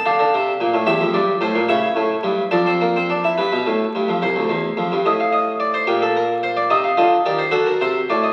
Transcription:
<<
  \new Staff \with { instrumentName = "Harpsichord" } { \time 6/8 \key g \minor \tempo 4. = 72 << { f''4. e''8 d''8 c''8 | cis''4. d''4. | b'4. c''4. | ees''16 f''16 ees''8 d''16 c''16 g'16 a'16 bes'8 c''16 d''16 |
ees''16 f''16 ees''8 d''16 c''16 a'16 bes'16 c''8 d''16 ees''16 | } \\ { d'4. g'4. | e'4. d'16 c'16 bes16 c'16 d'16 e'16 | r2. | r2. |
ees'8 f'8 g'8 fis'4. | } >> }
  \new Staff \with { instrumentName = "Harpsichord" } { \clef bass \time 6/8 \key g \minor d16 d16 c8 bes,16 a,16 e,16 f,16 g,8 a,16 bes,16 | cis8 a,8 g,8 f,4. | g,16 b,16 a,8 g,16 f,16 c,16 d,16 e,8 f,16 g,16 | a,4. bes,4. |
c8 d8 ees8 d8 c8 a,8 | }
>>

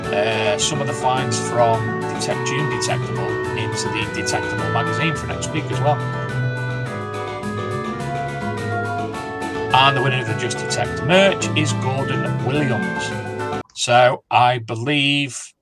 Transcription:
<<
  \new Staff \with { instrumentName = "Cavaquinho" } { \time 4/4 \key d \major \tempo 4 = 106 <d' a' cis'' fis''>8 <d' a' cis'' fis''>16 <d' a' cis'' fis''>16 r16 <a' cis'' fis''>16 <d' a' cis'' fis''>16 <a' cis'' fis''>16 <d' a' cis'' fis''>8 <d' a' cis'' fis''>16 <d' a' cis'' fis''>16 r16 <a' cis'' fis''>16 <d' a' cis'' fis''>16 <a' cis'' fis''>16 | <dis' a' b' dis''>8 <dis' a' b' dis''>16 <dis' a' b' dis''>16 r16 <a' b' dis''>16 <dis' a' b' dis''>16 <a' b' dis''>16 <dis' a' b' dis''>8 <dis' a' b' dis''>16 <dis' a' b' dis''>16 r16 <a' b' dis''>16 <dis' a' b' dis''>16 <a' b' dis''>16 | <d' g' b' e''>8 <d' g' b' e''>16 <d' g' b' e''>16 r16 <g' b' e''>16 <d' g' b' e''>16 <g' b' e''>16 <d' g' b' e''>8 <d' g' b' e''>16 <d' g' b' e''>16 r16 <g' b' e''>16 <d' g' b' e''>16 <g' b' e''>16 | <fis' gis' b' d''>8 <fis' gis' b' d''>16 <fis' gis' b' d''>16 r16 <gis' b' d''>16 <fis' gis' b' d''>16 <gis' b' d''>16 <eis' b' cis'' eis''>8 <eis' b' cis'' eis''>16 <eis' b' cis'' eis''>16 r16 <b' cis'' eis''>16 <eis' b' cis'' eis''>16 <b' cis'' eis''>16 |
<fis' a' cis'' e''>8 <fis' a' cis'' e''>16 <fis' a' cis'' e''>16 r16 <a' cis'' e''>16 <fis' a' cis'' e''>16 <a' cis'' e''>16 <fis' a' cis'' e''>8 <fis' a' cis'' e''>16 <fis' a' cis'' e''>16 r16 <a' cis'' e''>16 <fis' a' cis'' e''>16 <a' cis'' e''>16 | <g' c'' e'' a''>8 <g' c'' e'' a''>16 <g' c'' e'' a''>16 r16 <c'' e'' a''>16 <g' c'' e'' a''>16 <c'' e'' a''>16 <d' a' c'' fis''>8 <d' a' c'' fis''>16 <d' a' c'' fis''>16 r16 <a' c'' fis''>16 <d' a' c'' fis''>16 <a' c'' fis''>16 | }
  \new Staff \with { instrumentName = "Clarinet" } { \time 4/4 \key d \major a'4 fis'8 g'8 a'4 fis'8 e'8 | fis'4 g'8 fis'8 a'8.~ a'32 bes'32 b'4 | a'4 g'4 a'4 b'4 | gis'4 gis'8.~ gis'32 bes'32 b'4 bes'8 r8 |
a'4 cis''4 b'4 a'8.~ a'32 a'32 | g'4 a'8 b'8 c''4 b'8 a'8 | }
  \new Staff \with { instrumentName = "Nylon-string guitar" } { \time 4/4 \key d \major << { <a cis' fis'>8 <a cis' fis'>8. <a cis' fis'>8. <a cis' fis'>8. <a cis' fis'>8 <a cis' fis'>8 <a ees' fis'>16~ | <a ees' fis'>8 <a dis' fis'>8 r16 <a dis' fis'>8. <a dis' fis'>16 r16 <a dis' fis'>8 r16 <a dis' fis'>8. | <d' g' b'>8 <d' g' b'>8. <d' g' b'>8 <d' g' b'>16 <d' g' b'>8 r16 <d' g' b'>8 <d' g' b'>8. | <d' fis' b'>16 r16 <d' fis' b'>8. <d' fis' b'>8 <gis b f'>4 <gis b eis'>8 <gis b eis'>8 <cis' e' a'>16~ |
<cis' e' a'>8 <cis' e' a'>8. <cis' e' a'>8. <cis' e' a'>8 <cis' e' a'>8 r16 <cis' e' a'>8. | <g c' e'>16 r16 <g c' e'>8. <g c' e'>8 <a c' fis'>4 <a c' fis'>8 <a c' fis'>8 <b d' fis'>16 | } \\ { d4 a,4 d4 a,4 | b,4 fis4 b,4 fis4 | e4 b,4 e4 b,4 | gis4 gis4 cis4 gis,4 |
fis4 cis4 fis4 cis4 | a,4 e4 d4 r4 | } >> }
  \new Staff \with { instrumentName = "Upright bass" } { \clef bass \time 4/4 \key d \major d,4 d,8 a,,8 a,,8. a,,16 a,,4 | b,,4 b,,8 fis,8 fis,8. fis,16 fis,4 | e,4 e,8 b,,8 b,,8. b,,16 b,,4 | gis,,4 gis,,8 d,8 cis,8. gis,,16 gis,,4 |
fis,4 fis,8 cis,8 cis,8. cis,16 e,4 | a,,4 a,,8 c,8 d,8. a,,16 gis,,4 | }
  \new DrumStaff \with { instrumentName = "Drums" } \drummode { \time 4/4 <hh bd ss>8 <hh ss>16 <bd ss>16 <hh bd>16 ss16 hh16 <bd ss>16 <hh bd>16 ss16 <hh ss>16 bd16 <hh bd ss>8 hh16 <hh bd ss>16 | <hh bd ss>16 hh16 <hh ss>16 <bd ss>16 <hh bd>16 ss16 hh16 <hh bd ss>16 <hh bd>16 <hh ss>16 <hh ss>16 <hh bd>16 <hh bd ss>16 hh16 hh16 <hh bd ss>16 | <hh bd ss>8 <hh ss>16 <bd ss>16 <hh bd>16 ss16 hh16 <bd ss>16 <hh bd>16 ss16 <hh ss>16 bd16 <hh bd ss>8 hh16 <hh bd ss>16 | <hh bd ss>16 hh16 <hh ss>16 <bd ss>16 <hh bd>16 ss16 hh16 <hh bd ss>16 <hh bd>16 <hh ss>16 <hh ss>16 <hh bd>16 <hh bd ss>16 hh16 hh16 <hh bd ss>16 |
<hh bd ss>8 <hh ss>16 <bd ss>16 <hh bd>16 ss16 hh16 <bd ss>16 <hh bd>16 ss16 <hh ss>16 bd16 <hh bd ss>8 hh16 <hh bd ss>16 | <hh bd ss>16 hh16 <hh ss>16 <bd ss>16 <hh bd>16 ss16 hh16 <hh bd ss>16 <hh bd>16 <hh ss>16 <hh ss>16 <hh bd>16 <hh bd ss>16 hh16 hh16 <hh bd ss>16 | }
>>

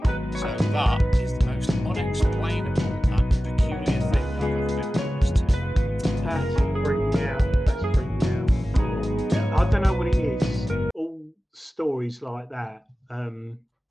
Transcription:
<<
  \new Staff \with { instrumentName = "Electric slide guitar" } { \time 4/4 \key gis \minor \tempo 4 = 110 b'8 cis''8 b'8 b'4. r8 gis'8~ | gis'4 r2. | gis'4 cis''4 b'4. ais'8~ | ais'16 gis'8. ais'16 b'8. ais'16 gis'16 fis'4 r8 |
gis'4 cis''4 b'4. ais'8 | }
  \new Staff \with { instrumentName = "Upright piano" } { \time 4/4 \key gis \minor << { r1 | r2 r8 <ais' dis''>16 <cis'' fis''>8 <ais' dis''>8 r16 | r1 | r1 |
r1 | } \\ { <dis' fis' b' ais''>1 | <dis' fis' ais' b'>2.~ <dis' fis' ais' b'>8 <dis' eis' gis' b'>8~ | <dis' eis' gis' b'>2.~ <dis' eis' gis' b'>8 r8 | <cis' e' gis' ais''>1 |
<b dis' fis' ais''>1 | } >> }
  \new Staff \with { instrumentName = "Clean electric guitar" } { \time 4/4 \key gis \minor <gis, fis b dis'>8. <fis b dis'>16 <gis, fis b dis'>16 <fis b dis'>16 <gis, fis b dis'>16 <fis b dis'>8 <fis b dis'>16 <gis, fis b dis'>16 <fis b dis'>16 <gis, fis b dis'>8 <gis, fis b dis'>16 <fis b dis'>16 | <gis, fis b dis'>8. <fis b dis'>16 <gis, fis b dis'>16 <fis b dis'>16 <gis, fis b dis'>16 <fis b dis'>8 <fis b dis'>16 <gis, fis b dis'>16 <fis b dis'>16 <gis, fis b dis'>8 <cis gis b eis'>8 | <cis gis b eis'>8. <gis b eis'>16 <cis gis b eis'>16 <gis b eis'>16 <cis gis b eis'>16 <gis b eis'>8 <gis b eis'>16 <cis gis b eis'>16 <gis b eis'>16 <cis gis b eis'>8 <cis gis b eis'>16 <gis b eis'>16 | <fis, e ais cis'>8. <e ais cis'>16 <fis, e ais cis'>16 <e ais cis'>16 <fis, e ais cis'>16 <e ais cis'>8 <e ais cis'>16 <fis, e ais cis'>16 <e ais cis'>16 <fis, e ais cis'>8 <fis, e ais cis'>16 <e ais cis'>16 |
<gis, fis b dis'>8. <fis b dis'>16 <gis, fis b dis'>16 <fis b dis'>16 <gis, fis b dis'>16 <fis b dis'>8 <fis b dis'>16 <gis, fis b dis'>16 <fis b dis'>16 <gis, fis b dis'>8 <gis, fis b dis'>8 | }
  \new Staff \with { instrumentName = "Fingered electric bass" } { \clef bass \time 4/4 \key gis \minor gis,,4 gis,8 gis,,8 b,,8 b,,8 ais,,8 fis,,8 | gis,,8. fis,,8. b,,4. b,,8 cis,8~ | cis,4 cis8 eis,8 eis,,8 gis,,8 gis,,8 eis,,8 | fis,,8. gis,,8. fis,,8 r16 fis,16 fis,,16 gis,,16 fis,,16 r16 ais,,16 gis,,16 |
gis,,4 gis,8 gis,,8 b,,8 b,,8 ais,,8 fis,,8 | }
  \new DrumStaff \with { instrumentName = "Drums" } \drummode { \time 4/4 <hh bd>8 hh8 <hh sn>8 <hh bd>16 bd16 <hh bd sn>8 <hh bd>8 <hh sn>8 hh8 | <hh bd>8 hh8 <hh sn>8 <hh bd>16 bd16 <hh bd sn>8 <hh bd>8 <hh sn>16 hh16 <hho bd>8 | hh8 hh16 hh16 <hh sn>8 <hh bd>16 bd16 <hh bd sn>8 <hh bd>8 <hh sn>16 hh16 hho8 | <hh bd>8 hh8 <hh sn>8 <hh bd>16 bd16 <hh bd>8 <hh bd>8 <hh sn>8 <hho bd>8 |
<hh bd>8 hh16 hh16 <hh sn>8 <hh bd>16 bd16 <hh bd sn>8 <hh bd>8 <hh sn>16 hh16 hh8 | }
>>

